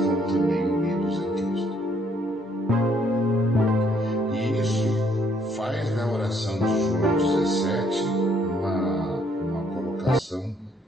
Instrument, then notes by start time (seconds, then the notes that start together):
synth keys
Already playing: G3 D4 F4 A4 A#4
2.69 A#2 A#3 C#4 G#4 C5
3.55 A2 A3 E4
3.60 G4 A#4
3.67 C5
6.61 A2 A3 E4 G4 C5
7.02 G3 D4 F4
7.07 A4 A#4
10.07 C3 C4 D4
10.12 F4 A#4